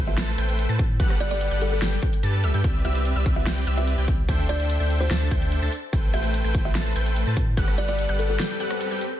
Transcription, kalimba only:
0.07 0.46 E5 medium
1.20 1.29 D5 medium
1.31 1.42 D5 loud
1.62 1.68 A4 medium
1.72 1.78 A4 medium
2.85 2.96 E5 medium
3.36 3.75 E5 loud
3.77 3.88 E5 medium
4.49 4.60 D5 medium
5.00 5.58 C5 loud
6.14 6.24 E5 loud
6.65 7.04 E5 loud
7.78 7.86 D5 loud
7.88 7.99 D5 loud
8.19 8.26 A4 medium
8.30 8.36 A4 medium

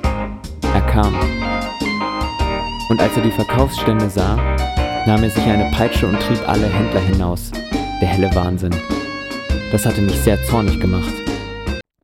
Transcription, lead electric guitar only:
1.05 1.23 F#4 medium
1.25 1.43 C5 medium
1.45 1.63 F5 medium
1.66 1.85 A#5 medium
1.85 2.22 C6 medium
2.24 3.96 A#5 medium
4.60 5.16 F#5 medium
5.18 5.36 C#5 medium
5.38 5.76 F#5 medium
5.77 6.15 C#5 medium
6.17 7.12 A#4 medium
7.55 7.72 D#5 medium
7.73 8.28 G5 medium
8.32 8.43 D#5 medium
8.73 9.50 C#5 medium
9.51 10.46 C5 medium
10.49 11.71 A#4 medium
11.69 11.81 C5 medium

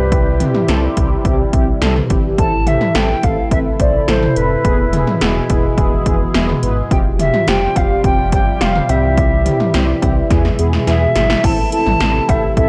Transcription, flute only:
0.00 0.68 B4 medium
2.38 2.68 A5 loud
2.67 2.97 E5 loud
2.95 3.25 G5 loud
3.23 3.51 F5 medium
3.52 3.58 E5 loud
3.80 4.10 D5 medium
4.08 4.38 C5 medium
4.36 5.21 B4 medium
6.91 6.97 G5 loud
7.19 7.49 E5 loud
7.48 7.78 G5 loud
7.76 8.04 F5 loud
8.04 8.31 G5 loud
8.33 8.62 G5 loud
8.61 8.91 F5 medium
8.89 9.74 E5 medium
10.87 11.46 E5 loud
11.44 11.72 A5 loud
11.72 12.30 A5 loud
12.29 12.56 E5 loud
12.57 12.68 E5 loud

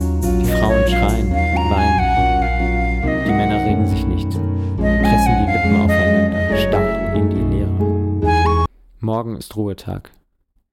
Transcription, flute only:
0.49 0.67 D#5 medium
0.68 0.87 C#5 medium
0.92 1.03 F5 medium
1.34 1.58 F5 medium
1.57 1.79 A#5 loud
1.78 2.00 G#5 loud
1.99 2.43 F#5 loud
2.42 3.09 F5 medium
3.08 3.31 D#5 medium
3.29 3.70 F#5 medium
4.82 5.05 D#5 loud
5.04 5.28 G#5 loud
5.26 5.45 F#5 medium
5.47 5.85 F5 medium
5.88 6.27 D#5 medium
6.32 6.54 D#5 medium
6.52 6.74 C#5 medium
6.73 7.15 E5 medium
8.26 8.48 G#5 loud
8.46 8.66 C#6 loud

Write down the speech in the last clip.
Die Frauen schreien, weinen. Die Männer regen sich nicht, pressen die Lippen aufeinander, starren in die Leere. Morgen ist Ruhetag.